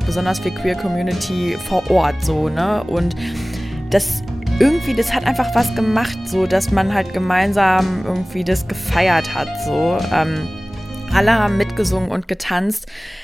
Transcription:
0.00 0.71 G#1 loud
0.00 1.11 G#2 medium
0.00 0.20 G#3 medium
0.00 0.21 C4 medium
0.00 0.60 D#5 loud
0.00 kick medium
0.00 ride medium
0.21 0.92 C4 medium
0.37 0.75 G#4 medium
0.37 ride soft
0.57 1.66 D#4 medium
0.57 0.76 F5 medium
0.74 1.09 G#1 medium
0.74 1.46 G#4 medium
0.74 0.93 F5 medium
0.74 ride soft
0.94 1.29 C4 medium
1.11 1.82 F1 loud
1.11 2.30 G#2 medium
1.11 snare loud
1.11 ride medium
1.15 1.90 D#5 loud
1.31 2.02 C4 medium
1.48 1.84 G#4 medium
1.48 ride soft
1.67 2.79 D#4 medium
1.85 2.20 C#2 medium
1.85 2.30 G#4 medium
1.85 2.24 C#5 medium
1.85 ride soft
2.03 2.30 C4 medium
2.22 2.93 D#2 loud
2.22 3.33 D#3 medium
2.22 3.04 C5 medium
2.22 kick loud
2.22 ride medium
2.41 3.16 A#3 medium
2.59 2.96 F#4 medium
2.59 ride soft
2.79 3.89 D#4 medium
2.96 3.32 D#2 medium
2.96 3.70 F#4 medium
2.96 kick medium
2.96 snare soft
2.96 ride soft
3.17 3.53 A#3 medium
3.34 4.05 A#1 medium
3.34 4.54 D#3 medium
3.34 snare medium
3.53 4.26 A#3 medium
3.53 snare medium
3.71 4.07 F#4 medium
3.71 high tom medium
3.90 4.53 D#4 medium
3.90 mid tom medium
4.08 4.44 G#1 medium
4.08 4.53 F#4 medium
4.08 mid tom medium
4.27 4.64 A#3 medium
4.27 floor tom medium
4.46 5.17 A#1 loud
4.46 5.55 A#2 medium
4.46 5.07 C#5 loud
4.46 kick loud
4.46 crash medium
4.64 5.37 A#3 soft
4.83 5.20 F4 medium
4.83 ride soft
5.01 6.11 C#4 medium
5.06 5.22 F5 medium
5.20 5.55 A#1 medium
5.20 5.94 F4 medium
5.20 5.62 F5 loud
5.20 ride soft
5.38 5.74 A#3 soft
5.56 6.27 F1 medium
5.56 6.67 A#2 medium
5.56 snare loud
5.56 ride medium
5.61 6.36 D#5 medium
5.75 6.48 A#3 medium
5.95 6.31 F4 medium
5.95 ride soft
6.12 6.75 C#4 medium
6.31 6.66 F#1 medium
6.31 7.04 F4 medium
6.31 6.69 C#5 medium
6.31 ride soft
6.49 6.75 A#3 medium
6.67 7.37 F1 loud
6.67 7.74 F2 medium
6.67 kick loud
6.67 ride medium
6.71 7.48 C5 loud
6.85 7.57 G#3 soft
7.04 7.38 F4 medium
7.04 ride soft
7.21 8.30 C4 medium
7.39 7.76 F1 medium
7.39 8.11 F4 medium
7.39 ride soft
7.43 snare soft
7.58 7.93 G#3 medium
7.75 8.47 G#1 medium
7.75 8.85 F2 medium
7.75 ride medium
7.80 snare loud
7.94 8.66 G#3 medium
8.12 8.47 F4 medium
8.12 ride soft
8.30 9.03 C4 medium
8.48 8.86 F#1 medium
8.48 8.94 F4 medium
8.48 kick loud
8.52 ride soft
8.66 9.03 G#3 medium
8.85 9.58 G#1 loud
8.85 9.95 G#2 medium
8.85 kick loud
8.85 ride medium
8.91 9.48 D#5 loud
9.03 9.77 C4 soft
9.22 9.58 G#4 medium
9.22 ride soft
9.42 10.50 D#4 medium
9.46 9.63 F5 loud
9.60 9.97 G#1 loud
9.60 10.31 G#4 medium
9.60 ride soft
9.64 9.97 F5 loud
9.78 10.14 C4 medium
9.96 10.69 F1 medium
9.96 11.09 G#2 medium
9.96 ride medium
10.00 10.70 D#5 loud
10.00 snare loud
10.15 10.88 C4 medium
10.33 10.69 G#4 medium
10.33 ride medium
10.52 11.16 D#4 medium
10.70 11.08 G#1 medium
10.70 11.16 G#4 medium
10.70 ride soft
10.76 11.15 D#5 medium
10.89 11.16 C4 medium
11.09 11.81 A#1 loud
11.09 12.06 A#2 medium
11.09 kick loud
11.09 ride medium
11.14 11.96 C#5 medium
11.28 12.04 C#4 medium
11.47 11.85 A#4 medium
11.47 ride soft
11.67 12.06 F4 medium
11.85 12.06 A#1 loud
11.85 12.06 A#4 medium
11.85 kick medium
11.85 snare soft
11.85 ride soft

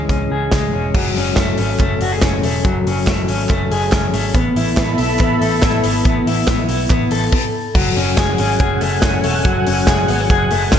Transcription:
0.00 0.94 E3 medium
0.00 0.52 G#3 medium
0.00 0.10 C#4 medium
0.00 0.31 G#4 medium
0.09 0.27 C#2 medium
0.09 0.73 C#4 medium
0.09 kick loud
0.09 closed hi-hat medium
0.30 0.48 C#2 medium
0.30 1.41 G#4 medium
0.52 0.70 C#2 medium
0.52 1.38 G#3 medium
0.52 kick loud
0.52 snare medium
0.52 clap medium
0.52 closed hi-hat medium
0.73 0.91 E1 medium
0.73 1.17 C#4 soft
0.94 1.12 F#1 loud
0.94 2.64 F#3 medium
0.94 kick loud
0.94 crash medium
1.16 1.34 F#1 medium
1.16 1.58 C#4 medium
1.16 open hi-hat medium
1.36 1.54 F#1 loud
1.36 1.80 A3 medium
1.36 kick loud
1.36 snare loud
1.36 clap medium
1.36 closed hi-hat medium
1.58 1.76 G#1 medium
1.58 2.21 C#4 medium
1.58 open hi-hat medium
1.79 1.97 F#1 loud
1.79 2.44 A3 medium
1.79 kick loud
1.79 clap medium
1.79 closed hi-hat medium
2.01 2.18 F#1 medium
2.01 2.12 F#4 medium
2.01 open hi-hat medium
2.12 3.70 G#4 medium
2.21 2.40 F#1 medium
2.21 2.86 C#4 medium
2.21 kick loud
2.21 snare loud
2.21 clap medium
2.21 closed hi-hat medium
2.43 2.61 E1 medium
2.43 3.08 A3 medium
2.43 open hi-hat medium
2.65 2.82 F#1 loud
2.65 4.35 F#3 medium
2.65 kick loud
2.65 closed hi-hat medium
2.86 3.03 F#1 loud
2.86 3.28 C#4 medium
2.86 open hi-hat medium
3.07 3.25 F#1 medium
3.07 3.50 A3 medium
3.07 kick loud
3.07 snare loud
3.07 clap medium
3.07 closed hi-hat medium
3.28 3.46 G#1 medium
3.28 3.91 C#4 medium
3.28 open hi-hat medium
3.49 3.67 F#1 loud
3.49 4.13 A3 medium
3.49 kick loud
3.49 clap medium
3.49 closed hi-hat medium
3.71 3.88 F#1 medium
3.71 4.39 G#4 medium
3.71 open hi-hat medium
3.92 4.10 F#1 medium
3.92 4.39 C#4 medium
3.92 kick loud
3.92 snare loud
3.92 clap medium
3.92 closed hi-hat medium
4.13 4.31 G#1 medium
4.13 4.35 A3 medium
4.13 open hi-hat medium
4.34 4.52 A1 loud
4.34 4.77 B3 medium
4.34 7.30 A4 medium
4.34 7.30 E5 medium
4.34 7.30 B5 medium
4.34 kick loud
4.34 closed hi-hat medium
4.56 4.74 A1 loud
4.56 4.98 E4 medium
4.56 open hi-hat medium
4.77 4.95 A1 loud
4.77 5.19 B3 medium
4.77 kick loud
4.77 snare loud
4.77 clap medium
4.77 closed hi-hat medium
4.98 5.16 B1 medium
4.98 5.62 E4 medium
4.98 open hi-hat medium
5.19 5.37 A1 loud
5.19 5.82 B3 medium
5.19 kick loud
5.19 clap medium
5.19 closed hi-hat medium
5.41 5.59 A1 loud
5.41 7.11 A4 medium
5.41 open hi-hat medium
5.62 5.80 A1 loud
5.62 6.26 E4 medium
5.62 kick loud
5.62 snare loud
5.62 clap medium
5.62 closed hi-hat medium
5.84 6.01 G#1 medium
5.84 6.04 B3 medium
5.84 open hi-hat medium
6.05 6.23 A1 loud
6.05 6.46 B3 medium
6.05 kick loud
6.05 closed hi-hat medium
6.26 6.44 A1 medium
6.26 6.68 E4 medium
6.26 open hi-hat medium
6.47 6.65 A1 loud
6.47 6.90 B3 medium
6.47 kick loud
6.47 snare loud
6.47 clap medium
6.47 closed hi-hat medium
6.69 6.86 B1 medium
6.69 7.37 E4 medium
6.69 open hi-hat medium
6.90 7.08 A1 loud
6.90 7.37 B3 medium
6.90 kick loud
6.90 clap medium
6.90 closed hi-hat medium
7.11 7.29 A1 loud
7.11 8.18 A4 medium
7.11 open hi-hat medium
7.32 kick loud
7.32 crash loud
7.75 7.92 F#1 loud
7.75 9.44 F#3 medium
7.75 10.78 F#5 medium
7.75 10.78 G#5 medium
7.75 kick loud
7.75 crash loud
7.96 8.14 F#1 loud
7.96 8.38 C#4 medium
7.96 open hi-hat medium
8.17 8.35 F#1 loud
8.17 8.59 G#4 medium
8.17 kick loud
8.17 snare loud
8.17 clap medium
8.17 closed hi-hat medium
8.38 8.57 G#1 loud
8.38 9.01 C#4 medium
8.38 open hi-hat medium
8.60 8.78 F#1 loud
8.60 9.87 G#4 medium
8.60 kick loud
8.60 closed hi-hat medium
8.81 8.99 F#1 medium
8.81 9.24 A3 medium
8.81 open hi-hat medium
9.02 9.20 F#1 medium
9.02 9.66 C#4 medium
9.02 kick loud
9.02 snare loud
9.02 clap medium
9.02 closed hi-hat medium
9.24 9.42 E1 medium
9.24 10.51 A3 medium
9.24 open hi-hat medium
9.45 9.63 F#1 loud
9.45 10.78 F#3 medium
9.45 kick loud
9.45 closed hi-hat medium
9.67 9.85 F#1 loud
9.67 10.09 C#4 medium
9.67 open hi-hat medium
9.87 10.05 F#1 medium
9.87 10.29 G#4 medium
9.87 kick loud
9.87 snare loud
9.87 clap medium
9.87 closed hi-hat medium
10.08 10.26 G#1 loud
10.08 10.20 B3 medium
10.08 open hi-hat medium
10.20 10.71 C#4 soft
10.30 10.48 F#1 loud
10.30 10.78 G#4 medium
10.30 kick loud
10.30 closed hi-hat medium
10.51 10.69 F#1 medium
10.51 10.78 A3 medium
10.51 open hi-hat medium
10.72 10.78 F#1 loud
10.72 10.78 C#4 medium
10.72 kick loud
10.72 snare loud
10.72 clap medium
10.72 closed hi-hat medium

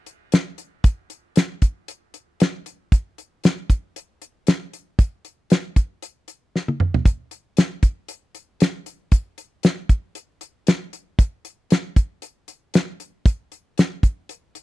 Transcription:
0.06 closed hi-hat medium
0.32 snare loud
0.32 closed hi-hat medium
0.58 closed hi-hat medium
0.84 kick loud
0.84 closed hi-hat medium
1.10 closed hi-hat medium
1.36 snare loud
1.36 closed hi-hat medium
1.62 kick medium
1.62 closed hi-hat medium
1.88 closed hi-hat medium
2.14 closed hi-hat medium
2.40 snare loud
2.40 closed hi-hat medium
2.66 closed hi-hat medium
2.92 kick loud
2.92 closed hi-hat medium
3.18 closed hi-hat medium
3.44 snare loud
3.44 closed hi-hat medium
3.70 kick medium
3.70 closed hi-hat medium
3.96 closed hi-hat medium
4.22 closed hi-hat medium
4.47 snare loud
4.47 closed hi-hat medium
4.73 closed hi-hat medium
4.99 kick loud
4.99 closed hi-hat medium
5.25 closed hi-hat medium
5.50 snare loud
5.50 closed hi-hat medium
5.76 kick medium
5.76 closed hi-hat medium
6.02 closed hi-hat medium
6.28 closed hi-hat medium
6.56 snare medium
6.68 high tom medium
6.80 mid tom medium
6.94 floor tom medium
7.05 kick loud
7.05 closed hi-hat medium
7.31 closed hi-hat medium
7.57 snare loud
7.57 closed hi-hat medium
7.83 kick medium
7.83 closed hi-hat medium
8.08 closed hi-hat medium
8.35 closed hi-hat medium
8.60 snare loud
8.60 closed hi-hat medium
8.86 closed hi-hat medium
9.12 kick loud
9.12 closed hi-hat medium
9.38 closed hi-hat medium
9.63 snare loud
9.63 closed hi-hat medium
9.89 kick medium
9.89 closed hi-hat medium
10.15 closed hi-hat medium
10.41 closed hi-hat medium
10.67 snare loud
10.67 closed hi-hat medium
10.93 closed hi-hat medium
11.19 kick loud
11.19 closed hi-hat medium
11.45 closed hi-hat medium
11.70 snare loud
11.70 closed hi-hat medium
11.96 kick medium
11.96 closed hi-hat medium
12.22 closed hi-hat medium
12.48 closed hi-hat medium
12.74 snare loud
12.74 closed hi-hat medium
13.00 closed hi-hat medium
13.26 kick loud
13.26 closed hi-hat medium
13.52 closed hi-hat medium
13.78 snare loud
13.78 closed hi-hat medium
14.03 kick medium
14.03 closed hi-hat medium
14.29 closed hi-hat medium
14.55 closed hi-hat medium

